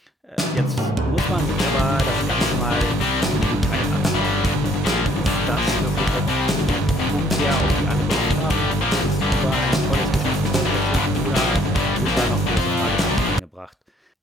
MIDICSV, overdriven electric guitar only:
0, 0, Header, 1, 2, 480
1, 0, Start_track
1, 0, Tempo, 407056
1, 1390, Time_signature, 4, 2, 24, 8
1, 15793, End_track
2, 0, Start_track
2, 0, Title_t, "Overdriven electric guitar"
2, 0, Program_c, 0, 29
2, 1393, Note_on_c, 0, 43, 85
2, 1403, Note_on_c, 0, 50, 94
2, 1500, Note_off_c, 0, 43, 0
2, 1506, Note_off_c, 0, 50, 0
2, 1514, Note_on_c, 0, 43, 56
2, 1520, Note_on_c, 0, 50, 65
2, 1632, Note_off_c, 0, 43, 0
2, 1636, Note_off_c, 0, 50, 0
2, 1647, Note_on_c, 0, 43, 62
2, 1650, Note_on_c, 0, 50, 62
2, 1744, Note_off_c, 0, 43, 0
2, 1746, Note_off_c, 0, 50, 0
2, 1758, Note_on_c, 0, 43, 55
2, 1760, Note_on_c, 0, 50, 69
2, 1863, Note_off_c, 0, 50, 0
2, 1868, Note_on_c, 0, 46, 72
2, 1869, Note_on_c, 0, 53, 88
2, 1875, Note_off_c, 0, 43, 0
2, 1878, Note_on_c, 0, 58, 97
2, 2103, Note_off_c, 0, 46, 0
2, 2103, Note_off_c, 0, 53, 0
2, 2107, Note_on_c, 0, 43, 63
2, 2108, Note_off_c, 0, 58, 0
2, 2112, Note_on_c, 0, 50, 65
2, 2211, Note_off_c, 0, 43, 0
2, 2223, Note_off_c, 0, 50, 0
2, 2225, Note_on_c, 0, 43, 67
2, 2238, Note_on_c, 0, 50, 71
2, 2334, Note_off_c, 0, 43, 0
2, 2347, Note_off_c, 0, 50, 0
2, 2348, Note_on_c, 0, 43, 91
2, 2361, Note_on_c, 0, 50, 97
2, 2364, Note_on_c, 0, 55, 98
2, 2576, Note_off_c, 0, 43, 0
2, 2577, Note_off_c, 0, 50, 0
2, 2590, Note_on_c, 0, 43, 59
2, 2591, Note_off_c, 0, 55, 0
2, 2591, Note_on_c, 0, 50, 73
2, 2695, Note_off_c, 0, 50, 0
2, 2700, Note_on_c, 0, 46, 77
2, 2711, Note_off_c, 0, 43, 0
2, 2714, Note_on_c, 0, 53, 83
2, 2717, Note_on_c, 0, 58, 85
2, 2940, Note_off_c, 0, 46, 0
2, 2945, Note_on_c, 0, 43, 61
2, 2947, Note_off_c, 0, 53, 0
2, 2948, Note_off_c, 0, 58, 0
2, 2950, Note_on_c, 0, 50, 68
2, 3141, Note_off_c, 0, 43, 0
2, 3144, Note_off_c, 0, 50, 0
2, 3185, Note_on_c, 0, 43, 80
2, 3194, Note_on_c, 0, 50, 80
2, 3196, Note_on_c, 0, 55, 86
2, 3413, Note_off_c, 0, 43, 0
2, 3421, Note_off_c, 0, 50, 0
2, 3427, Note_on_c, 0, 43, 67
2, 3428, Note_off_c, 0, 55, 0
2, 3435, Note_on_c, 0, 50, 70
2, 3535, Note_off_c, 0, 50, 0
2, 3539, Note_on_c, 0, 48, 87
2, 3548, Note_on_c, 0, 55, 88
2, 3551, Note_off_c, 0, 43, 0
2, 3552, Note_on_c, 0, 60, 97
2, 3780, Note_off_c, 0, 48, 0
2, 3784, Note_off_c, 0, 55, 0
2, 3784, Note_on_c, 0, 43, 58
2, 3786, Note_off_c, 0, 60, 0
2, 3788, Note_on_c, 0, 50, 65
2, 3888, Note_off_c, 0, 43, 0
2, 3891, Note_off_c, 0, 50, 0
2, 3902, Note_on_c, 0, 43, 61
2, 3905, Note_on_c, 0, 50, 77
2, 4006, Note_off_c, 0, 43, 0
2, 4018, Note_off_c, 0, 50, 0
2, 4020, Note_on_c, 0, 43, 96
2, 4032, Note_on_c, 0, 50, 98
2, 4130, Note_off_c, 0, 43, 0
2, 4134, Note_off_c, 0, 50, 0
2, 4144, Note_on_c, 0, 43, 59
2, 4148, Note_on_c, 0, 50, 69
2, 4342, Note_off_c, 0, 43, 0
2, 4344, Note_off_c, 0, 50, 0
2, 4394, Note_on_c, 0, 41, 95
2, 4400, Note_on_c, 0, 48, 93
2, 4507, Note_off_c, 0, 41, 0
2, 4511, Note_off_c, 0, 48, 0
2, 4524, Note_on_c, 0, 43, 75
2, 4529, Note_on_c, 0, 50, 71
2, 4624, Note_off_c, 0, 43, 0
2, 4633, Note_off_c, 0, 50, 0
2, 4638, Note_on_c, 0, 43, 65
2, 4647, Note_on_c, 0, 50, 66
2, 4829, Note_off_c, 0, 43, 0
2, 4834, Note_off_c, 0, 50, 0
2, 4883, Note_on_c, 0, 43, 88
2, 4884, Note_on_c, 0, 50, 88
2, 4892, Note_on_c, 0, 55, 100
2, 5219, Note_off_c, 0, 43, 0
2, 5223, Note_off_c, 0, 50, 0
2, 5233, Note_on_c, 0, 43, 92
2, 5237, Note_off_c, 0, 55, 0
2, 5237, Note_on_c, 0, 50, 96
2, 5342, Note_off_c, 0, 43, 0
2, 5344, Note_off_c, 0, 50, 0
2, 5356, Note_on_c, 0, 43, 64
2, 5358, Note_on_c, 0, 50, 67
2, 5461, Note_off_c, 0, 43, 0
2, 5461, Note_off_c, 0, 50, 0
2, 5475, Note_on_c, 0, 43, 68
2, 5475, Note_on_c, 0, 50, 69
2, 5574, Note_off_c, 0, 43, 0
2, 5578, Note_off_c, 0, 50, 0
2, 5588, Note_on_c, 0, 43, 64
2, 5592, Note_on_c, 0, 50, 74
2, 5703, Note_off_c, 0, 50, 0
2, 5708, Note_on_c, 0, 46, 85
2, 5712, Note_off_c, 0, 43, 0
2, 5721, Note_on_c, 0, 53, 93
2, 5723, Note_on_c, 0, 58, 96
2, 5945, Note_off_c, 0, 46, 0
2, 5951, Note_off_c, 0, 53, 0
2, 5952, Note_off_c, 0, 58, 0
2, 5971, Note_on_c, 0, 43, 61
2, 5976, Note_on_c, 0, 50, 70
2, 6072, Note_off_c, 0, 43, 0
2, 6077, Note_off_c, 0, 50, 0
2, 6086, Note_on_c, 0, 43, 64
2, 6091, Note_on_c, 0, 50, 74
2, 6197, Note_off_c, 0, 43, 0
2, 6200, Note_off_c, 0, 50, 0
2, 6211, Note_on_c, 0, 43, 96
2, 6214, Note_on_c, 0, 50, 93
2, 6219, Note_on_c, 0, 55, 105
2, 6433, Note_off_c, 0, 43, 0
2, 6438, Note_off_c, 0, 50, 0
2, 6441, Note_off_c, 0, 55, 0
2, 6448, Note_on_c, 0, 43, 67
2, 6452, Note_on_c, 0, 50, 70
2, 6562, Note_off_c, 0, 43, 0
2, 6564, Note_off_c, 0, 50, 0
2, 6573, Note_on_c, 0, 46, 93
2, 6580, Note_on_c, 0, 53, 99
2, 6583, Note_on_c, 0, 58, 87
2, 6796, Note_off_c, 0, 46, 0
2, 6799, Note_on_c, 0, 43, 59
2, 6801, Note_off_c, 0, 53, 0
2, 6801, Note_on_c, 0, 50, 66
2, 6802, Note_off_c, 0, 58, 0
2, 6990, Note_off_c, 0, 43, 0
2, 6991, Note_off_c, 0, 50, 0
2, 7035, Note_on_c, 0, 43, 81
2, 7046, Note_on_c, 0, 50, 81
2, 7051, Note_on_c, 0, 55, 96
2, 7269, Note_off_c, 0, 43, 0
2, 7274, Note_off_c, 0, 50, 0
2, 7277, Note_off_c, 0, 55, 0
2, 7289, Note_on_c, 0, 43, 61
2, 7295, Note_on_c, 0, 50, 66
2, 7398, Note_off_c, 0, 50, 0
2, 7403, Note_off_c, 0, 43, 0
2, 7403, Note_on_c, 0, 48, 91
2, 7410, Note_on_c, 0, 55, 92
2, 7416, Note_on_c, 0, 60, 91
2, 7632, Note_off_c, 0, 48, 0
2, 7636, Note_off_c, 0, 55, 0
2, 7639, Note_off_c, 0, 60, 0
2, 7649, Note_on_c, 0, 43, 59
2, 7655, Note_on_c, 0, 50, 66
2, 7760, Note_off_c, 0, 43, 0
2, 7765, Note_off_c, 0, 50, 0
2, 7774, Note_on_c, 0, 43, 62
2, 7781, Note_on_c, 0, 50, 71
2, 7864, Note_off_c, 0, 43, 0
2, 7875, Note_off_c, 0, 50, 0
2, 7879, Note_on_c, 0, 43, 88
2, 7889, Note_on_c, 0, 50, 96
2, 7981, Note_off_c, 0, 43, 0
2, 7986, Note_off_c, 0, 50, 0
2, 7996, Note_on_c, 0, 43, 62
2, 8000, Note_on_c, 0, 50, 65
2, 8188, Note_off_c, 0, 43, 0
2, 8190, Note_off_c, 0, 50, 0
2, 8239, Note_on_c, 0, 41, 99
2, 8248, Note_on_c, 0, 48, 97
2, 8350, Note_off_c, 0, 41, 0
2, 8355, Note_off_c, 0, 48, 0
2, 8363, Note_on_c, 0, 43, 66
2, 8368, Note_on_c, 0, 50, 75
2, 8463, Note_off_c, 0, 50, 0
2, 8466, Note_off_c, 0, 43, 0
2, 8477, Note_on_c, 0, 50, 68
2, 8480, Note_on_c, 0, 43, 54
2, 8668, Note_off_c, 0, 50, 0
2, 8670, Note_off_c, 0, 43, 0
2, 8713, Note_on_c, 0, 43, 82
2, 8721, Note_on_c, 0, 55, 101
2, 8722, Note_on_c, 0, 50, 84
2, 9064, Note_off_c, 0, 43, 0
2, 9071, Note_off_c, 0, 50, 0
2, 9071, Note_off_c, 0, 55, 0
2, 9078, Note_on_c, 0, 43, 76
2, 9086, Note_on_c, 0, 50, 95
2, 9189, Note_off_c, 0, 43, 0
2, 9193, Note_off_c, 0, 50, 0
2, 9203, Note_on_c, 0, 43, 55
2, 9207, Note_on_c, 0, 50, 61
2, 9307, Note_off_c, 0, 43, 0
2, 9312, Note_off_c, 0, 50, 0
2, 9321, Note_on_c, 0, 43, 60
2, 9326, Note_on_c, 0, 50, 73
2, 9412, Note_off_c, 0, 43, 0
2, 9422, Note_off_c, 0, 50, 0
2, 9426, Note_on_c, 0, 43, 57
2, 9436, Note_on_c, 0, 50, 67
2, 9544, Note_off_c, 0, 50, 0
2, 9549, Note_on_c, 0, 46, 78
2, 9551, Note_off_c, 0, 43, 0
2, 9555, Note_on_c, 0, 53, 84
2, 9565, Note_on_c, 0, 58, 92
2, 9784, Note_off_c, 0, 46, 0
2, 9788, Note_off_c, 0, 53, 0
2, 9790, Note_on_c, 0, 43, 58
2, 9792, Note_off_c, 0, 58, 0
2, 9793, Note_on_c, 0, 50, 75
2, 9898, Note_off_c, 0, 43, 0
2, 9898, Note_off_c, 0, 50, 0
2, 9912, Note_on_c, 0, 43, 68
2, 9912, Note_on_c, 0, 50, 67
2, 10007, Note_off_c, 0, 43, 0
2, 10008, Note_off_c, 0, 50, 0
2, 10021, Note_on_c, 0, 43, 91
2, 10022, Note_on_c, 0, 50, 94
2, 10032, Note_on_c, 0, 55, 105
2, 10249, Note_off_c, 0, 43, 0
2, 10255, Note_off_c, 0, 50, 0
2, 10263, Note_on_c, 0, 43, 66
2, 10266, Note_off_c, 0, 55, 0
2, 10269, Note_on_c, 0, 50, 73
2, 10382, Note_off_c, 0, 50, 0
2, 10387, Note_on_c, 0, 46, 75
2, 10388, Note_off_c, 0, 43, 0
2, 10391, Note_on_c, 0, 53, 78
2, 10396, Note_on_c, 0, 58, 81
2, 10619, Note_on_c, 0, 43, 55
2, 10623, Note_off_c, 0, 46, 0
2, 10625, Note_off_c, 0, 53, 0
2, 10627, Note_off_c, 0, 58, 0
2, 10628, Note_on_c, 0, 50, 68
2, 10818, Note_off_c, 0, 43, 0
2, 10822, Note_off_c, 0, 50, 0
2, 10859, Note_on_c, 0, 43, 79
2, 10865, Note_on_c, 0, 50, 92
2, 10872, Note_on_c, 0, 55, 91
2, 11087, Note_off_c, 0, 43, 0
2, 11098, Note_off_c, 0, 50, 0
2, 11101, Note_on_c, 0, 43, 61
2, 11105, Note_off_c, 0, 55, 0
2, 11112, Note_on_c, 0, 50, 71
2, 11222, Note_off_c, 0, 50, 0
2, 11227, Note_off_c, 0, 43, 0
2, 11227, Note_on_c, 0, 48, 90
2, 11228, Note_on_c, 0, 55, 93
2, 11237, Note_on_c, 0, 60, 93
2, 11459, Note_on_c, 0, 43, 59
2, 11462, Note_off_c, 0, 48, 0
2, 11463, Note_off_c, 0, 55, 0
2, 11467, Note_off_c, 0, 60, 0
2, 11469, Note_on_c, 0, 50, 62
2, 11585, Note_off_c, 0, 43, 0
2, 11587, Note_off_c, 0, 50, 0
2, 11598, Note_on_c, 0, 43, 60
2, 11601, Note_on_c, 0, 50, 74
2, 11702, Note_off_c, 0, 43, 0
2, 11712, Note_off_c, 0, 50, 0
2, 11716, Note_on_c, 0, 43, 86
2, 11726, Note_on_c, 0, 50, 97
2, 11827, Note_off_c, 0, 43, 0
2, 11828, Note_off_c, 0, 50, 0
2, 11839, Note_on_c, 0, 43, 65
2, 11842, Note_on_c, 0, 50, 74
2, 12027, Note_off_c, 0, 43, 0
2, 12029, Note_off_c, 0, 50, 0
2, 12080, Note_on_c, 0, 41, 89
2, 12089, Note_on_c, 0, 48, 101
2, 12188, Note_off_c, 0, 41, 0
2, 12192, Note_off_c, 0, 48, 0
2, 12195, Note_on_c, 0, 43, 65
2, 12197, Note_on_c, 0, 50, 77
2, 12310, Note_off_c, 0, 43, 0
2, 12314, Note_off_c, 0, 50, 0
2, 12324, Note_on_c, 0, 43, 55
2, 12327, Note_on_c, 0, 50, 67
2, 12509, Note_off_c, 0, 43, 0
2, 12510, Note_off_c, 0, 50, 0
2, 12559, Note_on_c, 0, 43, 91
2, 12566, Note_on_c, 0, 50, 89
2, 12574, Note_on_c, 0, 55, 97
2, 12907, Note_off_c, 0, 43, 0
2, 12911, Note_off_c, 0, 50, 0
2, 12915, Note_off_c, 0, 55, 0
2, 12921, Note_on_c, 0, 43, 84
2, 12931, Note_on_c, 0, 50, 102
2, 13024, Note_off_c, 0, 43, 0
2, 13033, Note_off_c, 0, 50, 0
2, 13038, Note_on_c, 0, 43, 61
2, 13046, Note_on_c, 0, 50, 75
2, 13139, Note_off_c, 0, 43, 0
2, 13148, Note_off_c, 0, 50, 0
2, 13153, Note_on_c, 0, 43, 54
2, 13162, Note_on_c, 0, 50, 72
2, 13255, Note_off_c, 0, 43, 0
2, 13263, Note_off_c, 0, 50, 0
2, 13270, Note_on_c, 0, 43, 61
2, 13278, Note_on_c, 0, 50, 71
2, 13372, Note_off_c, 0, 50, 0
2, 13376, Note_on_c, 0, 46, 79
2, 13385, Note_on_c, 0, 53, 87
2, 13389, Note_off_c, 0, 43, 0
2, 13389, Note_on_c, 0, 58, 98
2, 13614, Note_off_c, 0, 46, 0
2, 13618, Note_on_c, 0, 43, 70
2, 13619, Note_on_c, 0, 50, 70
2, 13620, Note_off_c, 0, 53, 0
2, 13622, Note_off_c, 0, 58, 0
2, 13723, Note_off_c, 0, 43, 0
2, 13732, Note_off_c, 0, 50, 0
2, 13737, Note_on_c, 0, 43, 58
2, 13746, Note_on_c, 0, 50, 69
2, 13836, Note_off_c, 0, 43, 0
2, 13843, Note_off_c, 0, 50, 0
2, 13850, Note_on_c, 0, 43, 94
2, 13857, Note_on_c, 0, 50, 99
2, 13861, Note_on_c, 0, 55, 107
2, 14080, Note_off_c, 0, 43, 0
2, 14086, Note_off_c, 0, 50, 0
2, 14094, Note_on_c, 0, 43, 66
2, 14097, Note_off_c, 0, 55, 0
2, 14100, Note_on_c, 0, 50, 81
2, 14211, Note_off_c, 0, 50, 0
2, 14216, Note_on_c, 0, 46, 85
2, 14221, Note_off_c, 0, 43, 0
2, 14221, Note_on_c, 0, 53, 81
2, 14221, Note_on_c, 0, 58, 90
2, 14447, Note_off_c, 0, 46, 0
2, 14450, Note_on_c, 0, 43, 58
2, 14452, Note_on_c, 0, 50, 74
2, 14457, Note_off_c, 0, 53, 0
2, 14457, Note_off_c, 0, 58, 0
2, 14651, Note_off_c, 0, 43, 0
2, 14652, Note_off_c, 0, 50, 0
2, 14692, Note_on_c, 0, 43, 76
2, 14699, Note_on_c, 0, 50, 90
2, 14802, Note_off_c, 0, 50, 0
2, 14807, Note_on_c, 0, 53, 99
2, 14813, Note_off_c, 0, 43, 0
2, 14816, Note_on_c, 0, 60, 103
2, 14817, Note_on_c, 0, 65, 98
2, 15167, Note_on_c, 0, 43, 94
2, 15170, Note_off_c, 0, 53, 0
2, 15174, Note_off_c, 0, 60, 0
2, 15175, Note_off_c, 0, 65, 0
2, 15175, Note_on_c, 0, 50, 91
2, 15179, Note_on_c, 0, 55, 91
2, 15410, Note_off_c, 0, 43, 0
2, 15412, Note_off_c, 0, 55, 0
2, 15414, Note_off_c, 0, 50, 0
2, 15420, Note_on_c, 0, 48, 81
2, 15426, Note_on_c, 0, 55, 88
2, 15528, Note_off_c, 0, 48, 0
2, 15533, Note_on_c, 0, 46, 81
2, 15537, Note_off_c, 0, 55, 0
2, 15541, Note_on_c, 0, 53, 92
2, 15653, Note_off_c, 0, 46, 0
2, 15657, Note_off_c, 0, 53, 0
2, 15658, Note_on_c, 0, 43, 93
2, 15669, Note_on_c, 0, 50, 92
2, 15774, Note_off_c, 0, 50, 0
2, 15775, Note_off_c, 0, 43, 0
2, 15793, End_track
0, 0, End_of_file